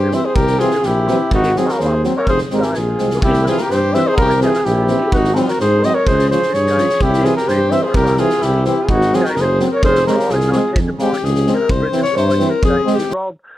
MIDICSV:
0, 0, Header, 1, 7, 480
1, 0, Start_track
1, 0, Tempo, 476948
1, 371, Time_signature, 2, 2, 24, 8
1, 4689, Tempo, 469484
1, 13354, End_track
2, 0, Start_track
2, 0, Title_t, "Flugelhorn"
2, 0, Program_c, 0, 56
2, 0, Note_on_c, 0, 72, 78
2, 141, Note_on_c, 0, 76, 72
2, 156, Note_off_c, 0, 72, 0
2, 256, Note_on_c, 0, 72, 81
2, 271, Note_off_c, 0, 76, 0
2, 353, Note_on_c, 0, 70, 85
2, 368, Note_off_c, 0, 72, 0
2, 592, Note_on_c, 0, 68, 85
2, 607, Note_off_c, 0, 70, 0
2, 854, Note_on_c, 0, 67, 84
2, 869, Note_off_c, 0, 68, 0
2, 1337, Note_off_c, 0, 67, 0
2, 1341, Note_on_c, 0, 66, 90
2, 1585, Note_on_c, 0, 68, 78
2, 1600, Note_off_c, 0, 66, 0
2, 1677, Note_on_c, 0, 72, 62
2, 1692, Note_off_c, 0, 68, 0
2, 1710, Note_on_c, 0, 70, 77
2, 1725, Note_off_c, 0, 72, 0
2, 1808, Note_on_c, 0, 72, 79
2, 1823, Note_off_c, 0, 70, 0
2, 2054, Note_off_c, 0, 72, 0
2, 2178, Note_on_c, 0, 73, 73
2, 2290, Note_off_c, 0, 73, 0
2, 2303, Note_on_c, 0, 72, 95
2, 2410, Note_off_c, 0, 72, 0
2, 2559, Note_on_c, 0, 70, 65
2, 2780, Note_on_c, 0, 68, 67
2, 2795, Note_off_c, 0, 70, 0
2, 3243, Note_off_c, 0, 68, 0
2, 3249, Note_on_c, 0, 67, 93
2, 3475, Note_off_c, 0, 67, 0
2, 3501, Note_on_c, 0, 68, 75
2, 3611, Note_on_c, 0, 70, 82
2, 3627, Note_off_c, 0, 68, 0
2, 3734, Note_on_c, 0, 72, 84
2, 3749, Note_off_c, 0, 70, 0
2, 3958, Note_on_c, 0, 76, 91
2, 3973, Note_off_c, 0, 72, 0
2, 4097, Note_on_c, 0, 72, 94
2, 4112, Note_off_c, 0, 76, 0
2, 4192, Note_off_c, 0, 72, 0
2, 4198, Note_on_c, 0, 70, 99
2, 4426, Note_off_c, 0, 70, 0
2, 4452, Note_on_c, 0, 68, 88
2, 4678, Note_on_c, 0, 67, 81
2, 4693, Note_off_c, 0, 68, 0
2, 5167, Note_on_c, 0, 66, 96
2, 5183, Note_off_c, 0, 67, 0
2, 5386, Note_on_c, 0, 70, 62
2, 5401, Note_off_c, 0, 66, 0
2, 5407, Note_off_c, 0, 70, 0
2, 5534, Note_on_c, 0, 70, 79
2, 5650, Note_off_c, 0, 70, 0
2, 5657, Note_on_c, 0, 72, 86
2, 5906, Note_on_c, 0, 75, 84
2, 5921, Note_off_c, 0, 72, 0
2, 6002, Note_on_c, 0, 73, 93
2, 6017, Note_off_c, 0, 75, 0
2, 6129, Note_on_c, 0, 72, 111
2, 6145, Note_off_c, 0, 73, 0
2, 6359, Note_off_c, 0, 72, 0
2, 6365, Note_on_c, 0, 72, 85
2, 6610, Note_on_c, 0, 73, 87
2, 6625, Note_off_c, 0, 72, 0
2, 7103, Note_on_c, 0, 67, 86
2, 7118, Note_off_c, 0, 73, 0
2, 7335, Note_on_c, 0, 68, 80
2, 7351, Note_off_c, 0, 67, 0
2, 7444, Note_off_c, 0, 68, 0
2, 7450, Note_on_c, 0, 70, 87
2, 7576, Note_on_c, 0, 72, 89
2, 7591, Note_off_c, 0, 70, 0
2, 7811, Note_on_c, 0, 76, 87
2, 7826, Note_off_c, 0, 72, 0
2, 7927, Note_on_c, 0, 72, 76
2, 7942, Note_off_c, 0, 76, 0
2, 8051, Note_off_c, 0, 72, 0
2, 8056, Note_on_c, 0, 70, 90
2, 8304, Note_on_c, 0, 68, 88
2, 8319, Note_off_c, 0, 70, 0
2, 8558, Note_on_c, 0, 67, 77
2, 8573, Note_off_c, 0, 68, 0
2, 8787, Note_off_c, 0, 67, 0
2, 8800, Note_on_c, 0, 67, 76
2, 8972, Note_on_c, 0, 68, 72
2, 8987, Note_off_c, 0, 67, 0
2, 9025, Note_on_c, 0, 66, 96
2, 9040, Note_off_c, 0, 68, 0
2, 9282, Note_on_c, 0, 68, 71
2, 9297, Note_off_c, 0, 66, 0
2, 9389, Note_off_c, 0, 68, 0
2, 9418, Note_on_c, 0, 70, 84
2, 9545, Note_on_c, 0, 72, 96
2, 9560, Note_off_c, 0, 70, 0
2, 9760, Note_off_c, 0, 72, 0
2, 9882, Note_on_c, 0, 73, 84
2, 9980, Note_off_c, 0, 73, 0
2, 9985, Note_on_c, 0, 72, 103
2, 10203, Note_off_c, 0, 72, 0
2, 10218, Note_on_c, 0, 70, 80
2, 10463, Note_on_c, 0, 68, 79
2, 10478, Note_off_c, 0, 70, 0
2, 10938, Note_off_c, 0, 68, 0
2, 13354, End_track
3, 0, Start_track
3, 0, Title_t, "Alto saxophone"
3, 0, Program_c, 1, 65
3, 0, Note_on_c, 1, 67, 82
3, 141, Note_on_c, 1, 72, 77
3, 156, Note_off_c, 1, 67, 0
3, 250, Note_on_c, 1, 68, 73
3, 265, Note_off_c, 1, 72, 0
3, 355, Note_on_c, 1, 67, 88
3, 370, Note_off_c, 1, 68, 0
3, 608, Note_on_c, 1, 65, 76
3, 623, Note_off_c, 1, 67, 0
3, 881, Note_on_c, 1, 64, 69
3, 896, Note_off_c, 1, 65, 0
3, 1335, Note_off_c, 1, 64, 0
3, 1341, Note_on_c, 1, 63, 75
3, 1558, Note_on_c, 1, 65, 68
3, 1573, Note_off_c, 1, 63, 0
3, 1653, Note_on_c, 1, 68, 47
3, 1668, Note_off_c, 1, 65, 0
3, 1701, Note_on_c, 1, 66, 65
3, 1716, Note_off_c, 1, 68, 0
3, 1808, Note_on_c, 1, 68, 77
3, 1823, Note_off_c, 1, 66, 0
3, 2054, Note_off_c, 1, 68, 0
3, 2183, Note_on_c, 1, 70, 68
3, 2292, Note_off_c, 1, 70, 0
3, 2305, Note_on_c, 1, 68, 84
3, 2412, Note_off_c, 1, 68, 0
3, 2544, Note_on_c, 1, 67, 57
3, 2780, Note_on_c, 1, 65, 60
3, 2795, Note_off_c, 1, 67, 0
3, 3255, Note_off_c, 1, 65, 0
3, 3261, Note_on_c, 1, 64, 81
3, 3481, Note_off_c, 1, 64, 0
3, 3527, Note_on_c, 1, 65, 79
3, 3644, Note_on_c, 1, 67, 73
3, 3659, Note_off_c, 1, 65, 0
3, 3742, Note_off_c, 1, 67, 0
3, 3742, Note_on_c, 1, 67, 78
3, 3978, Note_on_c, 1, 72, 87
3, 3993, Note_off_c, 1, 67, 0
3, 4111, Note_on_c, 1, 68, 86
3, 4127, Note_off_c, 1, 72, 0
3, 4221, Note_off_c, 1, 68, 0
3, 4235, Note_on_c, 1, 67, 99
3, 4443, Note_off_c, 1, 67, 0
3, 4449, Note_on_c, 1, 65, 72
3, 4698, Note_on_c, 1, 64, 75
3, 4714, Note_off_c, 1, 65, 0
3, 5179, Note_on_c, 1, 63, 76
3, 5194, Note_off_c, 1, 64, 0
3, 5393, Note_on_c, 1, 66, 56
3, 5408, Note_off_c, 1, 63, 0
3, 5439, Note_on_c, 1, 65, 78
3, 5454, Note_off_c, 1, 66, 0
3, 5544, Note_on_c, 1, 66, 61
3, 5559, Note_off_c, 1, 65, 0
3, 5658, Note_off_c, 1, 66, 0
3, 5664, Note_on_c, 1, 68, 76
3, 5880, Note_on_c, 1, 72, 76
3, 5896, Note_off_c, 1, 68, 0
3, 6005, Note_on_c, 1, 70, 77
3, 6020, Note_off_c, 1, 72, 0
3, 6144, Note_on_c, 1, 68, 87
3, 6159, Note_off_c, 1, 70, 0
3, 6375, Note_off_c, 1, 68, 0
3, 6381, Note_on_c, 1, 68, 69
3, 6620, Note_off_c, 1, 68, 0
3, 6620, Note_on_c, 1, 68, 78
3, 7116, Note_on_c, 1, 64, 75
3, 7131, Note_off_c, 1, 68, 0
3, 7342, Note_on_c, 1, 65, 72
3, 7358, Note_off_c, 1, 64, 0
3, 7454, Note_off_c, 1, 65, 0
3, 7460, Note_on_c, 1, 67, 70
3, 7591, Note_off_c, 1, 67, 0
3, 7591, Note_on_c, 1, 67, 81
3, 7833, Note_on_c, 1, 72, 68
3, 7849, Note_off_c, 1, 67, 0
3, 7943, Note_on_c, 1, 68, 77
3, 7958, Note_off_c, 1, 72, 0
3, 8054, Note_off_c, 1, 68, 0
3, 8060, Note_on_c, 1, 67, 81
3, 8299, Note_on_c, 1, 65, 75
3, 8314, Note_off_c, 1, 67, 0
3, 8535, Note_on_c, 1, 64, 75
3, 8550, Note_off_c, 1, 65, 0
3, 8775, Note_off_c, 1, 64, 0
3, 8781, Note_on_c, 1, 64, 63
3, 8942, Note_on_c, 1, 65, 64
3, 8957, Note_off_c, 1, 64, 0
3, 9019, Note_on_c, 1, 63, 78
3, 9034, Note_off_c, 1, 65, 0
3, 9270, Note_on_c, 1, 65, 71
3, 9286, Note_off_c, 1, 63, 0
3, 9383, Note_off_c, 1, 65, 0
3, 9391, Note_on_c, 1, 66, 64
3, 9505, Note_on_c, 1, 68, 76
3, 9520, Note_off_c, 1, 66, 0
3, 9739, Note_off_c, 1, 68, 0
3, 9858, Note_on_c, 1, 70, 67
3, 9967, Note_off_c, 1, 70, 0
3, 9983, Note_on_c, 1, 68, 75
3, 10202, Note_off_c, 1, 68, 0
3, 10231, Note_on_c, 1, 67, 63
3, 10471, Note_on_c, 1, 65, 71
3, 10486, Note_off_c, 1, 67, 0
3, 10942, Note_off_c, 1, 65, 0
3, 11177, Note_on_c, 1, 67, 80
3, 11424, Note_on_c, 1, 68, 81
3, 11439, Note_off_c, 1, 67, 0
3, 11727, Note_on_c, 1, 70, 86
3, 11742, Note_off_c, 1, 68, 0
3, 11896, Note_on_c, 1, 72, 90
3, 11911, Note_off_c, 1, 70, 0
3, 12213, Note_off_c, 1, 72, 0
3, 12223, Note_on_c, 1, 73, 99
3, 12366, Note_off_c, 1, 73, 0
3, 12373, Note_on_c, 1, 72, 92
3, 12703, Note_on_c, 1, 70, 80
3, 12718, Note_off_c, 1, 72, 0
3, 12848, Note_off_c, 1, 70, 0
3, 12854, Note_on_c, 1, 68, 92
3, 13170, Note_on_c, 1, 67, 79
3, 13185, Note_off_c, 1, 68, 0
3, 13354, Note_off_c, 1, 67, 0
3, 13354, End_track
4, 0, Start_track
4, 0, Title_t, "Trombone"
4, 0, Program_c, 2, 57
4, 128, Note_on_c, 2, 60, 60
4, 225, Note_off_c, 2, 60, 0
4, 606, Note_on_c, 2, 60, 72
4, 704, Note_off_c, 2, 60, 0
4, 1099, Note_on_c, 2, 60, 65
4, 1195, Note_off_c, 2, 60, 0
4, 1581, Note_on_c, 2, 60, 65
4, 1677, Note_off_c, 2, 60, 0
4, 2063, Note_on_c, 2, 60, 65
4, 2159, Note_off_c, 2, 60, 0
4, 2531, Note_on_c, 2, 60, 58
4, 2628, Note_off_c, 2, 60, 0
4, 3007, Note_on_c, 2, 60, 51
4, 3105, Note_off_c, 2, 60, 0
4, 3490, Note_on_c, 2, 60, 56
4, 3587, Note_off_c, 2, 60, 0
4, 3963, Note_on_c, 2, 60, 67
4, 4060, Note_off_c, 2, 60, 0
4, 4431, Note_on_c, 2, 60, 69
4, 4530, Note_off_c, 2, 60, 0
4, 4911, Note_on_c, 2, 60, 56
4, 5011, Note_off_c, 2, 60, 0
4, 5404, Note_on_c, 2, 60, 71
4, 5502, Note_off_c, 2, 60, 0
4, 5891, Note_on_c, 2, 60, 58
4, 5988, Note_off_c, 2, 60, 0
4, 6371, Note_on_c, 2, 61, 62
4, 6468, Note_off_c, 2, 61, 0
4, 6852, Note_on_c, 2, 61, 55
4, 6949, Note_off_c, 2, 61, 0
4, 7316, Note_on_c, 2, 60, 53
4, 7416, Note_off_c, 2, 60, 0
4, 7797, Note_on_c, 2, 60, 56
4, 7897, Note_off_c, 2, 60, 0
4, 8289, Note_on_c, 2, 60, 59
4, 8386, Note_off_c, 2, 60, 0
4, 8770, Note_on_c, 2, 60, 61
4, 8867, Note_off_c, 2, 60, 0
4, 9249, Note_on_c, 2, 60, 58
4, 9346, Note_off_c, 2, 60, 0
4, 9740, Note_on_c, 2, 60, 64
4, 9835, Note_off_c, 2, 60, 0
4, 10203, Note_on_c, 2, 60, 54
4, 10301, Note_off_c, 2, 60, 0
4, 10684, Note_on_c, 2, 60, 58
4, 10782, Note_off_c, 2, 60, 0
4, 11174, Note_on_c, 2, 60, 58
4, 11269, Note_off_c, 2, 60, 0
4, 11650, Note_on_c, 2, 60, 61
4, 11746, Note_off_c, 2, 60, 0
4, 12117, Note_on_c, 2, 60, 64
4, 12216, Note_off_c, 2, 60, 0
4, 12599, Note_on_c, 2, 60, 61
4, 12697, Note_off_c, 2, 60, 0
4, 13061, Note_on_c, 2, 60, 67
4, 13162, Note_off_c, 2, 60, 0
4, 13354, End_track
5, 0, Start_track
5, 0, Title_t, "Euphonium"
5, 0, Program_c, 3, 58
5, 117, Note_on_c, 3, 52, 62
5, 216, Note_off_c, 3, 52, 0
5, 609, Note_on_c, 3, 52, 62
5, 706, Note_off_c, 3, 52, 0
5, 1090, Note_on_c, 3, 52, 69
5, 1188, Note_off_c, 3, 52, 0
5, 1572, Note_on_c, 3, 54, 73
5, 1669, Note_off_c, 3, 54, 0
5, 2049, Note_on_c, 3, 54, 61
5, 2147, Note_off_c, 3, 54, 0
5, 2532, Note_on_c, 3, 56, 68
5, 2629, Note_off_c, 3, 56, 0
5, 3014, Note_on_c, 3, 56, 54
5, 3110, Note_off_c, 3, 56, 0
5, 3499, Note_on_c, 3, 52, 63
5, 3594, Note_off_c, 3, 52, 0
5, 3971, Note_on_c, 3, 52, 69
5, 4067, Note_off_c, 3, 52, 0
5, 4453, Note_on_c, 3, 52, 76
5, 4548, Note_off_c, 3, 52, 0
5, 4921, Note_on_c, 3, 52, 62
5, 5019, Note_off_c, 3, 52, 0
5, 5422, Note_on_c, 3, 54, 68
5, 5516, Note_off_c, 3, 54, 0
5, 5901, Note_on_c, 3, 54, 67
5, 5996, Note_off_c, 3, 54, 0
5, 6378, Note_on_c, 3, 53, 60
5, 6474, Note_off_c, 3, 53, 0
5, 6853, Note_on_c, 3, 53, 61
5, 6950, Note_off_c, 3, 53, 0
5, 7322, Note_on_c, 3, 52, 67
5, 7421, Note_off_c, 3, 52, 0
5, 7806, Note_on_c, 3, 52, 65
5, 7904, Note_off_c, 3, 52, 0
5, 8300, Note_on_c, 3, 52, 72
5, 8395, Note_off_c, 3, 52, 0
5, 8780, Note_on_c, 3, 52, 61
5, 8875, Note_off_c, 3, 52, 0
5, 9260, Note_on_c, 3, 54, 76
5, 9355, Note_off_c, 3, 54, 0
5, 9736, Note_on_c, 3, 54, 65
5, 9831, Note_off_c, 3, 54, 0
5, 10215, Note_on_c, 3, 56, 64
5, 10311, Note_off_c, 3, 56, 0
5, 10704, Note_on_c, 3, 56, 56
5, 10798, Note_off_c, 3, 56, 0
5, 11173, Note_on_c, 3, 56, 61
5, 11269, Note_off_c, 3, 56, 0
5, 11638, Note_on_c, 3, 56, 59
5, 11737, Note_off_c, 3, 56, 0
5, 12113, Note_on_c, 3, 52, 67
5, 12213, Note_off_c, 3, 52, 0
5, 12597, Note_on_c, 3, 52, 77
5, 12695, Note_off_c, 3, 52, 0
5, 13066, Note_on_c, 3, 56, 79
5, 13167, Note_off_c, 3, 56, 0
5, 13354, End_track
6, 0, Start_track
6, 0, Title_t, "Tuba"
6, 0, Program_c, 4, 58
6, 0, Note_on_c, 4, 43, 95
6, 150, Note_off_c, 4, 43, 0
6, 369, Note_on_c, 4, 36, 101
6, 635, Note_off_c, 4, 36, 0
6, 843, Note_on_c, 4, 34, 93
6, 1112, Note_off_c, 4, 34, 0
6, 1325, Note_on_c, 4, 32, 99
6, 1593, Note_off_c, 4, 32, 0
6, 1816, Note_on_c, 4, 39, 92
6, 2081, Note_off_c, 4, 39, 0
6, 2300, Note_on_c, 4, 29, 107
6, 2431, Note_off_c, 4, 29, 0
6, 2537, Note_on_c, 4, 32, 75
6, 2754, Note_off_c, 4, 32, 0
6, 2782, Note_on_c, 4, 34, 81
6, 2996, Note_off_c, 4, 34, 0
6, 3024, Note_on_c, 4, 36, 77
6, 3237, Note_off_c, 4, 36, 0
6, 3250, Note_on_c, 4, 36, 102
6, 3515, Note_off_c, 4, 36, 0
6, 3733, Note_on_c, 4, 43, 91
6, 3996, Note_off_c, 4, 43, 0
6, 4218, Note_on_c, 4, 36, 98
6, 4478, Note_off_c, 4, 36, 0
6, 4689, Note_on_c, 4, 34, 101
6, 4954, Note_off_c, 4, 34, 0
6, 5172, Note_on_c, 4, 32, 101
6, 5437, Note_off_c, 4, 32, 0
6, 5653, Note_on_c, 4, 44, 100
6, 5918, Note_off_c, 4, 44, 0
6, 6141, Note_on_c, 4, 37, 99
6, 6404, Note_off_c, 4, 37, 0
6, 6618, Note_on_c, 4, 43, 91
6, 6881, Note_off_c, 4, 43, 0
6, 7099, Note_on_c, 4, 36, 102
6, 7362, Note_off_c, 4, 36, 0
6, 7582, Note_on_c, 4, 43, 97
6, 7845, Note_off_c, 4, 43, 0
6, 8061, Note_on_c, 4, 36, 104
6, 8324, Note_off_c, 4, 36, 0
6, 8549, Note_on_c, 4, 36, 101
6, 8809, Note_off_c, 4, 36, 0
6, 9023, Note_on_c, 4, 32, 98
6, 9285, Note_off_c, 4, 32, 0
6, 9492, Note_on_c, 4, 30, 102
6, 9757, Note_off_c, 4, 30, 0
6, 9971, Note_on_c, 4, 29, 90
6, 10236, Note_off_c, 4, 29, 0
6, 10455, Note_on_c, 4, 36, 95
6, 10719, Note_off_c, 4, 36, 0
6, 10928, Note_on_c, 4, 41, 83
6, 11061, Note_off_c, 4, 41, 0
6, 11410, Note_on_c, 4, 37, 101
6, 11674, Note_off_c, 4, 37, 0
6, 11882, Note_on_c, 4, 36, 99
6, 12016, Note_off_c, 4, 36, 0
6, 12374, Note_on_c, 4, 43, 105
6, 12637, Note_off_c, 4, 43, 0
6, 12849, Note_on_c, 4, 41, 90
6, 12981, Note_off_c, 4, 41, 0
6, 13354, End_track
7, 0, Start_track
7, 0, Title_t, "Drums"
7, 117, Note_on_c, 9, 38, 26
7, 217, Note_off_c, 9, 38, 0
7, 358, Note_on_c, 9, 36, 104
7, 459, Note_off_c, 9, 36, 0
7, 474, Note_on_c, 9, 38, 25
7, 575, Note_off_c, 9, 38, 0
7, 595, Note_on_c, 9, 38, 34
7, 696, Note_off_c, 9, 38, 0
7, 710, Note_on_c, 9, 38, 26
7, 811, Note_off_c, 9, 38, 0
7, 834, Note_on_c, 9, 38, 29
7, 935, Note_off_c, 9, 38, 0
7, 1083, Note_on_c, 9, 38, 28
7, 1183, Note_off_c, 9, 38, 0
7, 1322, Note_on_c, 9, 36, 84
7, 1422, Note_off_c, 9, 36, 0
7, 1439, Note_on_c, 9, 38, 22
7, 1539, Note_off_c, 9, 38, 0
7, 1572, Note_on_c, 9, 38, 28
7, 1673, Note_off_c, 9, 38, 0
7, 1696, Note_on_c, 9, 38, 26
7, 1797, Note_off_c, 9, 38, 0
7, 1810, Note_on_c, 9, 38, 23
7, 1910, Note_off_c, 9, 38, 0
7, 2051, Note_on_c, 9, 38, 23
7, 2151, Note_off_c, 9, 38, 0
7, 2283, Note_on_c, 9, 36, 75
7, 2384, Note_off_c, 9, 36, 0
7, 2395, Note_on_c, 9, 38, 23
7, 2496, Note_off_c, 9, 38, 0
7, 2518, Note_on_c, 9, 38, 23
7, 2619, Note_off_c, 9, 38, 0
7, 2639, Note_on_c, 9, 38, 23
7, 2740, Note_off_c, 9, 38, 0
7, 2755, Note_on_c, 9, 38, 27
7, 2856, Note_off_c, 9, 38, 0
7, 3000, Note_on_c, 9, 38, 24
7, 3101, Note_off_c, 9, 38, 0
7, 3123, Note_on_c, 9, 38, 26
7, 3224, Note_off_c, 9, 38, 0
7, 3243, Note_on_c, 9, 36, 96
7, 3343, Note_off_c, 9, 36, 0
7, 3356, Note_on_c, 9, 38, 25
7, 3456, Note_off_c, 9, 38, 0
7, 3483, Note_on_c, 9, 38, 33
7, 3583, Note_off_c, 9, 38, 0
7, 3598, Note_on_c, 9, 38, 26
7, 3699, Note_off_c, 9, 38, 0
7, 3727, Note_on_c, 9, 38, 30
7, 3828, Note_off_c, 9, 38, 0
7, 3965, Note_on_c, 9, 38, 31
7, 4066, Note_off_c, 9, 38, 0
7, 4205, Note_on_c, 9, 36, 103
7, 4305, Note_off_c, 9, 36, 0
7, 4322, Note_on_c, 9, 38, 25
7, 4423, Note_off_c, 9, 38, 0
7, 4438, Note_on_c, 9, 38, 34
7, 4538, Note_off_c, 9, 38, 0
7, 4564, Note_on_c, 9, 38, 29
7, 4664, Note_off_c, 9, 38, 0
7, 4681, Note_on_c, 9, 38, 25
7, 4783, Note_off_c, 9, 38, 0
7, 4908, Note_on_c, 9, 38, 26
7, 5011, Note_off_c, 9, 38, 0
7, 5163, Note_on_c, 9, 36, 101
7, 5265, Note_off_c, 9, 36, 0
7, 5285, Note_on_c, 9, 38, 27
7, 5387, Note_off_c, 9, 38, 0
7, 5398, Note_on_c, 9, 38, 36
7, 5500, Note_off_c, 9, 38, 0
7, 5528, Note_on_c, 9, 38, 27
7, 5630, Note_off_c, 9, 38, 0
7, 5648, Note_on_c, 9, 38, 30
7, 5750, Note_off_c, 9, 38, 0
7, 5884, Note_on_c, 9, 38, 28
7, 5986, Note_off_c, 9, 38, 0
7, 6127, Note_on_c, 9, 36, 92
7, 6229, Note_off_c, 9, 36, 0
7, 6253, Note_on_c, 9, 38, 23
7, 6355, Note_off_c, 9, 38, 0
7, 6377, Note_on_c, 9, 38, 29
7, 6480, Note_off_c, 9, 38, 0
7, 6494, Note_on_c, 9, 38, 27
7, 6596, Note_off_c, 9, 38, 0
7, 6609, Note_on_c, 9, 38, 26
7, 6712, Note_off_c, 9, 38, 0
7, 6740, Note_on_c, 9, 38, 26
7, 6842, Note_off_c, 9, 38, 0
7, 6855, Note_on_c, 9, 38, 25
7, 6957, Note_off_c, 9, 38, 0
7, 6972, Note_on_c, 9, 38, 30
7, 7075, Note_off_c, 9, 38, 0
7, 7088, Note_on_c, 9, 36, 89
7, 7190, Note_off_c, 9, 36, 0
7, 7217, Note_on_c, 9, 38, 26
7, 7319, Note_off_c, 9, 38, 0
7, 7333, Note_on_c, 9, 38, 28
7, 7436, Note_off_c, 9, 38, 0
7, 7462, Note_on_c, 9, 38, 25
7, 7564, Note_off_c, 9, 38, 0
7, 7574, Note_on_c, 9, 38, 28
7, 7676, Note_off_c, 9, 38, 0
7, 7807, Note_on_c, 9, 38, 28
7, 7909, Note_off_c, 9, 38, 0
7, 8047, Note_on_c, 9, 36, 104
7, 8149, Note_off_c, 9, 36, 0
7, 8164, Note_on_c, 9, 38, 23
7, 8266, Note_off_c, 9, 38, 0
7, 8278, Note_on_c, 9, 38, 28
7, 8380, Note_off_c, 9, 38, 0
7, 8407, Note_on_c, 9, 38, 28
7, 8510, Note_off_c, 9, 38, 0
7, 8527, Note_on_c, 9, 38, 27
7, 8629, Note_off_c, 9, 38, 0
7, 8766, Note_on_c, 9, 38, 25
7, 8868, Note_off_c, 9, 38, 0
7, 9010, Note_on_c, 9, 36, 82
7, 9112, Note_off_c, 9, 36, 0
7, 9137, Note_on_c, 9, 38, 24
7, 9239, Note_off_c, 9, 38, 0
7, 9261, Note_on_c, 9, 38, 27
7, 9363, Note_off_c, 9, 38, 0
7, 9378, Note_on_c, 9, 38, 25
7, 9480, Note_off_c, 9, 38, 0
7, 9496, Note_on_c, 9, 38, 26
7, 9598, Note_off_c, 9, 38, 0
7, 9736, Note_on_c, 9, 38, 29
7, 9839, Note_off_c, 9, 38, 0
7, 9974, Note_on_c, 9, 36, 95
7, 10076, Note_off_c, 9, 36, 0
7, 10099, Note_on_c, 9, 38, 28
7, 10201, Note_off_c, 9, 38, 0
7, 10222, Note_on_c, 9, 38, 31
7, 10324, Note_off_c, 9, 38, 0
7, 10347, Note_on_c, 9, 38, 28
7, 10449, Note_off_c, 9, 38, 0
7, 10449, Note_on_c, 9, 38, 28
7, 10551, Note_off_c, 9, 38, 0
7, 10561, Note_on_c, 9, 38, 27
7, 10664, Note_off_c, 9, 38, 0
7, 10684, Note_on_c, 9, 38, 28
7, 10787, Note_off_c, 9, 38, 0
7, 10925, Note_on_c, 9, 36, 111
7, 11028, Note_off_c, 9, 36, 0
7, 11159, Note_on_c, 9, 38, 31
7, 11261, Note_off_c, 9, 38, 0
7, 11300, Note_on_c, 9, 38, 27
7, 11402, Note_off_c, 9, 38, 0
7, 11426, Note_on_c, 9, 38, 30
7, 11529, Note_off_c, 9, 38, 0
7, 11530, Note_on_c, 9, 38, 26
7, 11632, Note_off_c, 9, 38, 0
7, 11648, Note_on_c, 9, 38, 25
7, 11751, Note_off_c, 9, 38, 0
7, 11882, Note_on_c, 9, 36, 97
7, 11984, Note_off_c, 9, 36, 0
7, 12115, Note_on_c, 9, 38, 31
7, 12217, Note_off_c, 9, 38, 0
7, 12237, Note_on_c, 9, 38, 27
7, 12339, Note_off_c, 9, 38, 0
7, 12358, Note_on_c, 9, 38, 29
7, 12461, Note_off_c, 9, 38, 0
7, 12491, Note_on_c, 9, 38, 27
7, 12594, Note_off_c, 9, 38, 0
7, 12597, Note_on_c, 9, 38, 30
7, 12699, Note_off_c, 9, 38, 0
7, 12835, Note_on_c, 9, 36, 101
7, 12938, Note_off_c, 9, 36, 0
7, 13083, Note_on_c, 9, 38, 30
7, 13186, Note_off_c, 9, 38, 0
7, 13197, Note_on_c, 9, 38, 28
7, 13299, Note_off_c, 9, 38, 0
7, 13320, Note_on_c, 9, 38, 25
7, 13354, Note_off_c, 9, 38, 0
7, 13354, End_track
0, 0, End_of_file